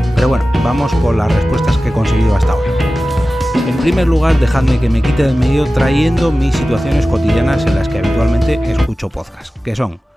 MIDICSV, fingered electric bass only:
0, 0, Header, 1, 2, 480
1, 0, Start_track
1, 0, Key_signature, 5, "major"
1, 0, Tempo, 749344
1, 593, Time_signature, 4, 2, 24, 8
1, 5690, End_track
2, 0, Start_track
2, 0, Title_t, "Fingered electric bass"
2, 0, Program_c, 0, 33
2, 0, Note_on_c, 0, 34, 89
2, 94, Note_off_c, 0, 34, 0
2, 115, Note_on_c, 0, 35, 92
2, 331, Note_off_c, 0, 35, 0
2, 354, Note_on_c, 0, 39, 93
2, 487, Note_off_c, 0, 39, 0
2, 597, Note_on_c, 0, 40, 103
2, 957, Note_off_c, 0, 40, 0
2, 989, Note_on_c, 0, 39, 86
2, 1069, Note_off_c, 0, 39, 0
2, 1080, Note_on_c, 0, 37, 90
2, 1294, Note_off_c, 0, 37, 0
2, 1317, Note_on_c, 0, 35, 91
2, 1533, Note_off_c, 0, 35, 0
2, 1710, Note_on_c, 0, 35, 88
2, 1790, Note_off_c, 0, 35, 0
2, 1803, Note_on_c, 0, 37, 96
2, 2016, Note_off_c, 0, 37, 0
2, 2518, Note_on_c, 0, 35, 102
2, 2878, Note_off_c, 0, 35, 0
2, 2911, Note_on_c, 0, 34, 79
2, 2990, Note_off_c, 0, 34, 0
2, 3001, Note_on_c, 0, 35, 101
2, 3215, Note_off_c, 0, 35, 0
2, 3237, Note_on_c, 0, 37, 90
2, 3453, Note_off_c, 0, 37, 0
2, 3629, Note_on_c, 0, 35, 84
2, 3709, Note_off_c, 0, 35, 0
2, 3719, Note_on_c, 0, 34, 86
2, 3934, Note_off_c, 0, 34, 0
2, 3955, Note_on_c, 0, 35, 85
2, 4172, Note_off_c, 0, 35, 0
2, 4194, Note_on_c, 0, 39, 98
2, 4328, Note_off_c, 0, 39, 0
2, 4436, Note_on_c, 0, 40, 102
2, 4797, Note_off_c, 0, 40, 0
2, 4828, Note_on_c, 0, 39, 81
2, 4909, Note_off_c, 0, 39, 0
2, 4917, Note_on_c, 0, 37, 89
2, 5133, Note_off_c, 0, 37, 0
2, 5155, Note_on_c, 0, 35, 87
2, 5372, Note_off_c, 0, 35, 0
2, 5550, Note_on_c, 0, 35, 84
2, 5630, Note_off_c, 0, 35, 0
2, 5636, Note_on_c, 0, 37, 86
2, 5690, Note_off_c, 0, 37, 0
2, 5690, End_track
0, 0, End_of_file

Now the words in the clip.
Pero bueno, vamos con las respuestas que he conseguido hasta ahora. En primer lugar, dejadme que me quite del medio trayendo mis situaciones cotidianas en las que habitualmente escucho podcast, que son